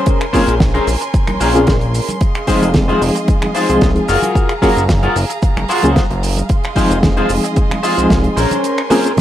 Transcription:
Already playing: C#4 G#4 A#4 C5 G#5 C6
0.06 kick, closed hi-hat, shaker
0.21 finger snap, closed hi-hat
0.33 A#3 C4 C#4 F4 G#4 A#4 C5, kick, open hi-hat, high conga, shaker
0.48 A#1, closed hi-hat, shaker
0.60 kick, snare, closed hi-hat, low conga, shaker
0.74 C#4 G#4 A#4 C5, closed hi-hat, high conga
0.87 A#1, open hi-hat, shaker
1.01 muted clean electric guitar stroke, closed hi-hat, shaker
1.13 muted clean electric guitar stroke, kick, closed hi-hat, shaker
1.27 A#1, finger snap, closed hi-hat, high conga
1.40 A#1 C#4 G#4 A#4 C5, open hi-hat, shaker
1.54 A#3 C4 C#4 F4 G#4, closed hi-hat, shaker
1.67 kick, snare, closed hi-hat, high conga, shaker
1.81 closed hi-hat
1.95 open hi-hat, shaker
2.08 muted clean electric guitar stroke, closed hi-hat, high conga, shaker
2.21 G#4 D#5 F5, kick, closed hi-hat, shaker
2.35 finger snap, closed hi-hat
2.47 F3 G#3 C4 D#4 F4 G#4 C5, kick, open hi-hat, high conga, shaker
2.62 F1, closed hi-hat, shaker
2.74 kick, snare, closed hi-hat, low conga, shaker
2.88 D#4 F4 G#4 C5, closed hi-hat, high conga
3.01 F1, open hi-hat, shaker
3.15 muted clean electric guitar stroke, closed hi-hat, shaker
3.28 muted clean electric guitar stroke, kick, closed hi-hat, shaker
3.42 finger snap, closed hi-hat, high conga
3.55 D#4 F4 G#4 C5, open hi-hat, shaker
3.69 C2 F3 G#3 C4 D#4 G#4, closed hi-hat, shaker
3.81 C2, kick, snare, closed hi-hat, high conga, shaker
3.96 closed hi-hat
4.08 F#1 F4 F#4 G#4 A#4 A#5, open hi-hat, shaker
4.22 closed hi-hat, high conga, shaker
4.35 kick, closed hi-hat, shaker
4.49 finger snap, closed hi-hat
4.62 F#3 A#3 C#4 F4 F#4 G#4 A#4, kick, open hi-hat, high conga, shaker
4.76 F#1, closed hi-hat, shaker
4.89 kick, snare, closed hi-hat, low conga, shaker
5.03 F4 F#4 G#4 A#4, closed hi-hat, high conga
5.16 F#1, open hi-hat, shaker
5.30 muted clean electric guitar stroke, closed hi-hat, shaker
5.42 muted clean electric guitar stroke, kick, closed hi-hat, shaker
5.57 F#1, finger snap, closed hi-hat, high conga
5.68 F4 F#4 G#4 C5, open hi-hat, shaker
5.83 C#2 F#3 A#3 C#4 F4 G#4, closed hi-hat, shaker
5.95 kick, snare, closed hi-hat, high conga, shaker
6.10 F#1, closed hi-hat
6.23 open hi-hat, shaker
6.37 muted clean electric guitar stroke, closed hi-hat, high conga, shaker
6.49 G#4 D#5 C6, kick, closed hi-hat, shaker
6.64 finger snap, closed hi-hat
6.75 F3 G#3 C4 D#4 F4 G#4 C5, kick, open hi-hat, high conga, shaker
6.91 F1, closed hi-hat, shaker
7.03 kick, snare, closed hi-hat, low conga, shaker
7.17 D#4 F4 G#4 C5, closed hi-hat, high conga
7.29 F1, open hi-hat, shaker
7.44 muted clean electric guitar stroke, closed hi-hat, shaker
7.56 muted clean electric guitar stroke, kick, closed hi-hat, shaker
7.71 finger snap, closed hi-hat, high conga
7.83 D#4 F4 G#4 C5, open hi-hat, shaker
7.97 C2 F3 G#3 C4 D#4 G#4, closed hi-hat, shaker
8.10 C2, kick, snare, closed hi-hat, high conga, shaker
8.24 closed hi-hat
8.37 A#1 C#4 G#4 A#4 C5 G#5, open hi-hat, shaker
8.51 closed hi-hat, high conga, shaker
8.64 closed hi-hat, shaker
8.78 finger snap, closed hi-hat
8.90 A#3 C4 C#4 F4 G#4 A#4 C5, open hi-hat, high conga, shaker
9.04 closed hi-hat, shaker
9.17 low conga

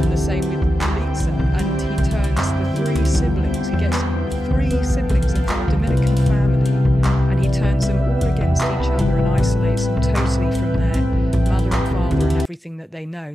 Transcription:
Already playing: D2 D3 A3 C4 E4 G4 G5
0.03 D3, kick, closed hi-hat
0.42 closed hi-hat
0.62 D2, kick
0.81 G3, clap, closed hi-hat
1.20 C2 C5, kick, closed hi-hat
1.39 C2, kick
1.59 G3, closed hi-hat
1.79 C2
1.98 C2, kick, closed hi-hat
2.11 closed hi-hat
2.24 closed hi-hat
2.37 F#2 C4, clap, closed hi-hat
2.74 D3 G3 C4 E4, closed hi-hat
2.78 G4
2.86 closed hi-hat
2.95 C#2, closed hi-hat
3.05 closed hi-hat
3.13 D2 D3 G3 B3 A4 F5, kick, closed hi-hat
3.17 E4
3.24 F4
3.54 closed hi-hat
3.73 E2
3.93 B3, clap, closed hi-hat
4.32 D2, closed hi-hat
4.51 D2, kick
4.71 B3, closed hi-hat
4.90 kick
5.09 C2, kick, closed hi-hat
5.23 closed hi-hat
5.29 kick
5.36 closed hi-hat
5.48 D2 F4, clap, closed hi-hat
5.68 D2, kick
5.86 C2 C3 G3 E4 B4 E5, closed hi-hat
5.90 B4
5.97 closed hi-hat
6.07 closed hi-hat
6.17 closed hi-hat
6.26 C3, kick, closed hi-hat
6.66 closed hi-hat
6.85 C2, kick
7.04 G3, clap, closed hi-hat
7.43 B1 D5 G5, kick, closed hi-hat
7.63 B1
7.82 B1 G3 E5, closed hi-hat
8.02 E5
8.21 E2 F#5, kick, closed hi-hat
8.41 E2 G5
8.60 B3 A5, clap, closed hi-hat
8.80 C2 B5
8.98 G1 C3 G3 E4 G5, closed hi-hat
9.02 B4
9.19 G#1
9.36 A1 A2 G3 A3 C4 A4 G5, kick, closed hi-hat
9.40 B4
9.77 closed hi-hat
9.97 C2
10.16 C4, clap, closed hi-hat
10.55 B1, closed hi-hat
10.74 B1, kick
10.94 C4, closed hi-hat
11.13 kick
11.33 A1, kick, closed hi-hat
11.46 closed hi-hat
11.53 kick
11.59 closed hi-hat
11.72 B1 G4, clap, closed hi-hat
11.91 B1, kick
12.09 D2 D3 C4 E4, closed hi-hat
12.13 F#4
12.20 G4, closed hi-hat
12.30 closed hi-hat
12.40 closed hi-hat

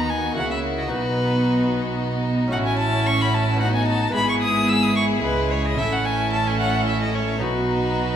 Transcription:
Already playing: D#2 D#3 B3 D#4 F#4 A#5
0.10 G#5
0.32 C#2 C#3 A#3 E4 F#4
0.36 C#3 A#3 E4 F#5
0.51 E5
0.78 D#5
0.86 B2 B3 D#4 F#4 B4
0.91 B1 B2
2.48 C#4 E4 F#4
2.52 A1 A2 C#4 E4 F#5
2.66 G#5
2.79 A5
3.07 C#6
3.21 B5
3.34 A5
3.56 B3 D#4 F#4
3.60 B3 F#5
3.75 G#5
3.88 A5
4.10 B3 E4 G#4
4.14 G#1 G#2 B5
4.29 C#6
4.42 D#6
4.69 E6
4.83 D#6
4.96 C#6
5.20 C#2 C#3 G#3 E4 G#4 B4
5.24 C#3
5.51 C#5
5.66 D#5
5.75 A1 A2 C#4 E4 A4 E5
5.79 A2
5.92 F#5
6.05 G#5
6.33 A5
6.47 G#5
6.60 F#5
6.87 E5
7.02 D#5
7.15 C#5
7.38 B1 B3 D#4 F#4
7.42 B2 B4

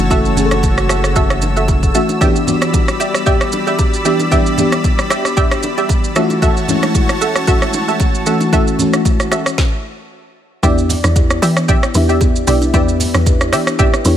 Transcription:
Already playing: F#1 E3 A3 C#4 E4 F#4 C#5 A5 E6
0.10 E3 A3 C#4 F#4 A4 E5, kick, low conga, shaker
0.25 shaker
0.36 E3 A3 C#4 G#4, low conga, shaker
0.45 A4
0.51 cross-stick, low bongo, shaker
0.63 kick, high bongo, shaker
0.78 cross-stick, shaker
0.89 F#4 A4 E5, cross-stick, high bongo, shaker
1.04 cross-stick, shaker
1.16 F#4 A4 E5, kick, low conga, shaker
1.30 cross-stick, shaker
1.42 low bongo, shaker
1.56 F#4 A4 E5, high bongo, shaker
1.68 kick, high bongo, shaker
1.83 kick, shaker
1.94 E3 A3 C#4 F#4 A4 E5, low bongo, shaker
2.09 low bongo, shaker
2.21 E3 G3 B3 D4 G4 D5 E5 B5, kick, low conga, shaker
2.36 shaker
2.47 E3 B3 D4 F#4, low conga, shaker
2.62 cross-stick, low bongo, shaker
2.74 kick, high bongo, shaker
2.88 cross-stick, shaker
3.00 G4 D5 E5, high bongo, shaker
3.14 cross-stick, shaker
3.26 G4 D5 E5, kick, low conga, shaker
3.41 cross-stick, shaker
3.52 low bongo, shaker
3.67 G4 D5 E5, high bongo, shaker
3.79 kick, high bongo, shaker
3.94 shaker
4.05 E3 B3 D4 G4 D5 E5, low bongo, shaker
4.19 low bongo, shaker
4.31 E3 B3 D4 G4 D5 E5, kick, low conga, shaker
4.46 shaker
4.58 E3 B3 D4 G4, low conga, shaker
4.72 cross-stick, low bongo, shaker
4.84 kick, high bongo, shaker
4.99 cross-stick, shaker
5.10 G4 D5 E5, cross-stick, high bongo, shaker
5.25 cross-stick, shaker
5.37 G4 D5 E5, kick, low conga, shaker
5.51 cross-stick, shaker
5.63 low bongo, shaker
5.78 G4 D5 E5, high bongo, shaker
5.89 kick, high bongo, shaker
6.04 shaker
6.15 E3 A3 C#4 F4 F#4 A4 C#5 E5 A5, cross-stick, low bongo, shaker
6.24 F#4
6.30 low bongo, shaker
6.42 F#4 A4 E5, kick, low conga, shaker
6.57 shaker
6.68 E3 G#3 C#4 E4, low conga, shaker
6.75 A3
6.83 cross-stick, low bongo, shaker
6.95 kick, high bongo, shaker
7.09 cross-stick, shaker
7.21 F#4 A4 E5, high bongo, shaker
7.36 cross-stick, shaker
7.47 F#4 A4 E5, kick, low conga, shaker
7.62 cross-stick, shaker
7.73 low bongo, shaker
7.88 F#4 A4 E5, high bongo, shaker
8.00 kick, high bongo, shaker
8.15 shaker
8.26 E3 A3 C#4 F#4 A4 E5, low bongo, shaker
8.41 low bongo, shaker
8.52 E3 A3 C#4 F#4 A4 E5, kick, low conga, shaker
8.68 shaker
8.79 E3 A3 C#4 F#4, low conga, shaker
8.93 cross-stick, low bongo, shaker
9.05 kick, high bongo, shaker
9.20 cross-stick, shaker
9.31 F#4 A4 E5, cross-stick, high bongo, shaker
9.46 cross-stick, shaker
9.58 kick, snare
10.63 E2 B3 D4 E4 G4 D5 E5, kick, low conga, shaker
10.78 shaker
10.89 open hi-hat, low conga, shaker
11.04 E2, cross-stick, low bongo, shaker
11.16 kick, high bongo, shaker
11.30 cross-stick, shaker
11.42 E3 G4 D5 E5, open hi-hat, high bongo, shaker
11.57 cross-stick, shaker
11.68 G4 D5 E5, kick, low conga, shaker
11.83 cross-stick, shaker
11.94 E2 B3 D4 E4 G4 E5, open hi-hat, low bongo, shaker
12.09 G4 D5 E5, high bongo, shaker
12.21 kick, high bongo, shaker
12.36 shaker
12.47 B1 B3 D4 E4 G4 D5 E5, open hi-hat, shaker
12.62 low bongo, shaker
12.73 E2 B3 D4 E4 G4 B4 D5 E5, kick, low conga, shaker
12.89 shaker
13.00 open hi-hat, low conga, shaker
13.14 E2, cross-stick, low bongo, shaker
13.26 kick, high bongo, shaker
13.41 cross-stick, shaker
13.53 E3 G4 D5 E5, cross-stick, open hi-hat, high bongo, shaker
13.67 cross-stick, shaker
13.79 G4 D5 E5, kick, low conga, shaker
13.94 cross-stick, shaker
14.05 E2 B3 D4 E4 G4 C#5, open hi-hat, low bongo, shaker

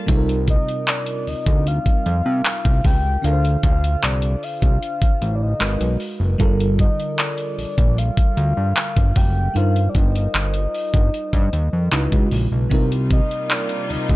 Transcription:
Already playing: F4 A4
0.06 C2 C3 G3 C4 D#4 F4 A4, kick, closed hi-hat
0.17 A#4
0.29 closed hi-hat
0.48 D#5, kick, closed hi-hat
0.68 closed hi-hat
0.88 D5, clap, closed hi-hat
1.06 closed hi-hat
1.27 D2 D#5, open hi-hat
1.47 D2, kick, closed hi-hat
1.67 F5, closed hi-hat
1.86 kick, closed hi-hat
2.06 F2, closed hi-hat
2.26 C3
2.44 clap, closed hi-hat
2.65 C2, kick, closed hi-hat
2.84 C#2 G5, kick, open hi-hat
3.22 D2 D3 D4 F4 A4 A#4 F5, closed hi-hat
3.32 C5
3.45 closed hi-hat
3.63 D2 F5, kick, closed hi-hat
3.84 closed hi-hat
4.03 C2 D5, clap, closed hi-hat
4.22 closed hi-hat
4.43 F5, open hi-hat
4.62 C2, kick, closed hi-hat
4.83 closed hi-hat
5.02 kick, closed hi-hat
5.21 A1, closed hi-hat
5.35 D5
5.42 D#5
5.60 G#1 G#3 D#4 F#4 A#4 B4, clap, closed hi-hat
5.81 B1, closed hi-hat
6.00 open hi-hat
6.20 F#1
6.38 G1 D3 G3 F4 A4 A#4, kick, closed hi-hat
6.60 closed hi-hat
6.79 D#5, kick, closed hi-hat
7.00 closed hi-hat
7.19 D5, clap, closed hi-hat
7.38 closed hi-hat
7.58 A#1, open hi-hat
7.78 A#1, kick, closed hi-hat
7.98 F5, closed hi-hat
8.17 kick, closed hi-hat
8.37 D2, closed hi-hat
8.57 G2
8.76 clap, closed hi-hat
8.96 G1, kick, closed hi-hat
9.16 F#1 G5, kick, open hi-hat
9.54 G1 G3 D#4 F4 A#4 C5 F5, closed hi-hat
9.76 closed hi-hat
9.89 D5
9.95 G1 D#5, kick, closed hi-hat
10.15 closed hi-hat
10.35 G1, clap, closed hi-hat
10.54 closed hi-hat
10.75 open hi-hat
10.94 G1, kick, closed hi-hat
11.14 closed hi-hat
11.33 G2, kick, closed hi-hat
11.53 D#2, closed hi-hat
11.73 F2
11.91 C#2 C#3 G#3 D#4 E4 F#4 B4, clap, closed hi-hat
12.12 C#2, kick, closed hi-hat
12.31 A#1, open hi-hat
12.52 B1
12.70 C2 C3 G3 A#3 C4 D#4 F4 A#4, kick, closed hi-hat
12.92 closed hi-hat
13.10 D#5, kick, closed hi-hat
13.31 closed hi-hat
13.51 D5, clap, closed hi-hat
13.69 closed hi-hat
13.90 D2 D#5, open hi-hat
14.09 D2, kick, closed hi-hat

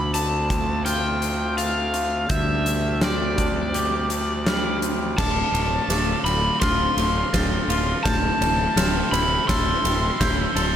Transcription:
Already playing: D2 D3 A3 C4 F4 B5 D6
0.13 A3 A5 D6, closed hi-hat
0.50 C4, kick, closed hi-hat
0.85 F4 G5 F6, closed hi-hat
1.22 C4, closed hi-hat
1.58 D3 F5 A6, closed hi-hat
1.93 A3, closed hi-hat
2.29 D2 G2 G3 C4 G4 E5 G6, kick, closed hi-hat
2.66 closed hi-hat
3.01 C4 D5 F6, snare, closed hi-hat
3.38 D4, kick, closed hi-hat
3.74 G4 D6, closed hi-hat
4.10 D4, closed hi-hat
4.46 G3 F6, snare, closed hi-hat
4.82 C4, closed hi-hat
5.16 D1 D2 D3 A3 C4 F4 A5 D6, kick, snare, crash
5.52 D1 A2, ride
5.88 D1 A3 D6, snare, ride
6.24 D1 C4 B5, ride
6.60 D1 F4 C6 F6, kick, snare, ride
6.97 D1 A3, ride
7.33 D1 C4 A6, kick, snare, ride
7.68 D1 F4, ride
8.03 D1 A2 C3 E3 E4 A5 G6, kick, snare, ride
8.41 D1 E3, ride
8.76 D1 C4 F6, snare, ride
9.12 D1 E4 B5, ride
9.48 D1 A4 C6 E6, kick, snare, ride
9.84 D1 C4, ride
10.20 D1 E4 G6, kick, snare, ride
10.55 D1 A4, ride

